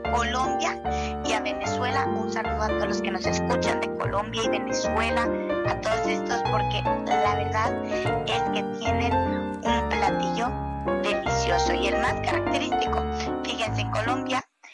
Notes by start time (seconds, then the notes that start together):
0.05 D2 D5 F5
0.44 A#3 F4 G4 D5 G5
0.84 D2 D5 F#5
1.24 C4 D4 D#4 F#4 D5
1.50 G4 D#5
1.62 G2 D#5 F5
1.66 A4
1.90 A#4 G5
2.05 G3 A3 A#3 F4
2.44 D2 A4 F5
2.69 F4 D5
2.84 G3 A3 A#3 F4
3.24 F2 F3 G4 D#5
3.50 D#4 C5
3.64 G#3 A#3 D#4 F4 G4 A#4
4.04 A#1
4.43 G#3 A#3 C4 D4 F4 G4 C5
4.69 D#4 C5
4.84 D#2 G4 D#5
5.09 D#4 C5
5.24 G3 D4 D#4 F4
5.49 F4 D5
5.65 A#1 G4 D#5
5.91 A4 F5
6.04 G3 D4 D#4 F4
6.31 A#4 G5
6.45 B1 B4 G#5
6.85 A3 B3 C#4 D#4 C#5 A5
7.11 A4 F#5
7.25 F#1
7.65 A3 B3 C#4 D#4 F#4 C#5
7.91 F#4 D#5
8.05 A#1 D3 A#4 F5
8.32 A#4 G5
8.46 G3 A#3 D4
8.85 F1 F2 A#4 F5
9.11 C5 A5
9.25 G3 A#3 D4
9.66 D2 D5 A#5
9.92 A#4 G#5
10.06 F3 C4 D4 C5 G#5
10.47 C#2
10.85 G3 B3 C#4 F4 C#5
11.11 G4 D#5
11.26 C2 A#4 F5
11.52 A#4 G5
11.65 A#3 C4 D4 D#4 F4
11.92 G4 D#5
12.07 G1
12.31 F4 D5
12.46 A#3 C4 D4 D#4 F4 A#4 F5
12.72 A4 F#5
12.86 D2
13.26 C4 D4 D#4 F#4
13.67 A1
14.06 C4 D4 D#4 F#4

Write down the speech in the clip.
Colombia y a Venezuela. Un saludo a todos los que nos escuchan de Colombia y Venezuela, a todos estos, porque la verdad es que tienen un platillo delicioso y el más característico. Fíjense, en Colombia